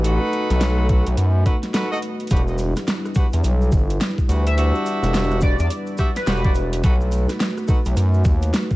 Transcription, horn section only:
0.05 D#4 F#4 A4 B4
0.89 D#4 F#4 A4 B4
1.46 D#4 F#4 A4 B4
1.74 D#4 F#4 A4 B4
1.92 D#4 F#4 A4 D#5
2.31 D4 F#4 G4 B4
3.16 D4 F#4 G4 B4
4.29 D4 F#4 G4 B4
4.57 D4 F#4 G4 E5
5.42 D4 F#4 G4 B4
5.99 D4 F#4 G4 E5
6.27 D4 F#4 G4 B4
6.44 D4 F#4 G4 D5
6.84 D#4 F#4 A4 B4
7.68 D#4 F#4 A4 B4

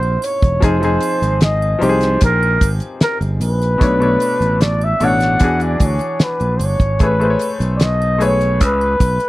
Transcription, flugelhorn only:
Already playing: C5
0.24 C#5
0.64 C5
1.43 D#5
1.83 C5
2.24 A#4
3.02 A#4
3.43 B4
4.62 D5
4.84 E5
5.04 F#5
5.63 D5
5.85 C#5
6.23 B4
6.57 C5
6.64 C#5
7.04 B4
7.76 D5
7.83 D#5
8.24 C#5
8.64 B4

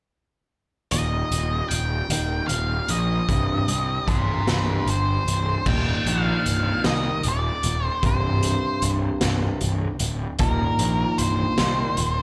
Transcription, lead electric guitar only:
0.92 D#5
1.69 G5
2.48 F5
2.90 D#5
4.08 A#4 D5
4.50 C5
4.64 A4
4.90 C5
5.68 G5
6.08 F5
6.86 D#5
7.28 D5
7.86 C5
8.06 C5
10.40 A#4
11.18 C5

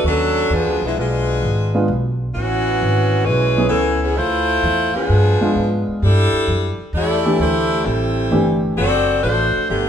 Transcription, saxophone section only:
0.07 F#3 C#4 D4 A4
0.53 F3 B3 D4 G#4
0.86 G#3 B3 D4 E4
0.99 G#3 B3 D4 F4
2.35 E3 B3 C#4 F#4
3.25 G#3 C#4 E4 B4
3.69 E3 B3 C#4 A4
4.01 E3 B3 C#4 G#4
4.17 A3 E4 F4 C5
4.94 F3 B3 D4 G#4
6.04 G3 D4 E4 A4
6.95 A3 E4 G4 D5
7.41 A3 E4 G4 C5
7.85 G3 C4 E4 A4
8.75 C4 F#4 A4 D5
9.22 A3 D4 F#4 C5
9.70 D3 A3 B3 G4

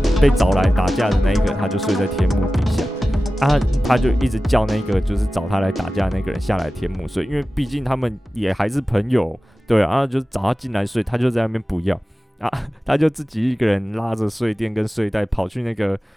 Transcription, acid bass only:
0.16 A3
0.28 B3
0.52 A3
0.64 G#3
0.76 G#3
1.00 A3
1.12 B3
1.35 A3
1.47 G#3
1.59 G#3
1.83 A3
1.95 B3
2.18 A3
2.30 G#3
2.42 G#3
2.66 A3
2.78 B3
3.02 A3
3.14 G#3
3.26 G#3
3.50 A3
3.61 G#3
3.85 B3
3.97 G#3
4.09 B3

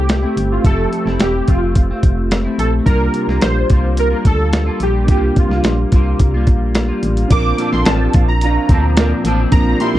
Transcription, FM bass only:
Already playing: C2
0.37 G1
0.65 F1
1.06 F1
1.19 E1
1.48 F1
2.03 F1
2.58 A#1
2.87 C2
3.28 C2
3.43 A#1
3.70 C2
4.25 D2
4.80 A#1
5.08 C2
5.49 C2
5.63 A#1
5.93 C2
6.20 C2
6.48 A#1
7.03 A1
7.31 A#1
7.73 A#1
7.86 A1
8.15 A#1
8.69 D2
9.24 A1
9.52 A#1
9.94 A#1

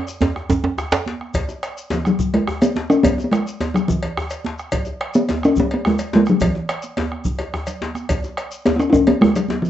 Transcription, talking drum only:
1.94 E3
2.07 F#3
2.34 G#3
2.62 B3
2.90 C#4
3.03 B3
3.24 B3
3.31 G#3
3.74 F#3
3.88 E3
5.15 B3
5.45 C#4
5.60 B3
5.74 B3
5.87 G#3
6.15 G#3
6.30 F#3
6.43 E3
8.66 B3
8.76 C#4 E4
8.90 C#4 E4
9.08 B3
9.21 G#3
9.36 F#3
9.62 E3

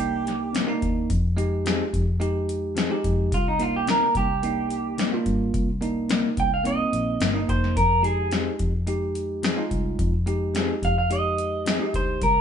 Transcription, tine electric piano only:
Already playing: A#3
0.00 D4 D#4
0.67 A#3 D4 D#4
1.37 G#3 D#4 G4
2.20 G#3 D#4 G4
2.90 G#3 D#4 G4
3.59 A#3 D4 D#4
4.42 A#3 D4 D#4
5.12 A#3 D4 F4
5.81 A#3 D4 D#4
6.64 A#3 C4 D#4
7.33 A#3 D4 D#4
8.02 G#3 D#4 G4
8.87 G#3 D#4 G4
9.56 G#3 D#4 F4
10.26 G#3 D#4 G4
11.10 G#3 D#4 G4
11.79 G#3 D#4 G4

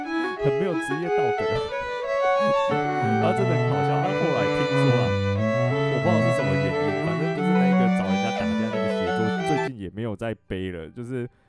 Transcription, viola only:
0.07 E4
0.24 F#4
0.40 G#4
0.73 E4
0.90 F#4
1.06 G#4
1.39 A4
1.72 B4
2.05 C#5
2.71 A4
2.88 F#4
3.04 G4
3.21 A4
4.05 B4
5.38 C#5
5.72 A4
6.05 C#5
6.39 B4
6.72 A4
6.88 G4
7.04 F#4
7.22 G4
7.38 A4
7.55 B4
7.72 C#5
7.89 D5
8.05 B4
8.73 A4
9.40 G4

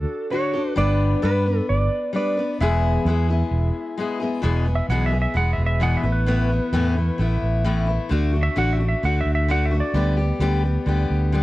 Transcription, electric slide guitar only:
Already playing: A4
0.31 C#5
0.78 D5
1.23 B4
1.69 D5
2.16 D5
2.61 E5
4.75 E5
4.90 F#5
5.06 E5
5.22 E5
5.37 F#5
5.53 E5
5.66 E5
5.83 F#5
5.97 E5
6.12 B4
8.43 E5
8.58 F#5
8.73 E5
8.89 E5
9.05 F#5
9.21 E5
9.35 E5
9.51 F#5
9.65 E5
9.80 D5

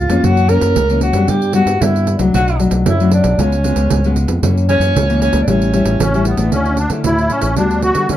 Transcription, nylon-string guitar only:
Already playing: G#2
0.09 E3 A#3 C#4
0.24 F#2
0.49 E3 A#3 C#4
0.77 C#3
0.90 E3 A#3 C#4
1.14 G3 B3 D4
1.30 G2
1.55 G3 B3 D4
1.81 D3 G3 B3 D4
2.19 F#3 A3 D4
2.34 B2
2.59 F#3 A3 D4
2.87 F#2
3.01 F#3 A3 D4
3.39 C#3 G#3 B3 F4
3.64 G#3 B3 F4
3.91 G#2
4.05 G#3 B3 F4
4.43 F#2 E3 A#3 C#4
4.69 E3 A#3 C#4
4.95 C#3
5.10 E3 A#3 C#4
5.48 A2 G3 C#4 E4
5.74 G3 C#4 E4
6.01 E3
6.14 G3 C#4 E4
6.38 A3 D4 E4
6.53 D3
6.91 A3 D4 E4
7.05 A2
7.30 A3 D4 E4
7.57 D3 G3 B3 F#4
7.95 G3 B3 F#4
8.10 D3

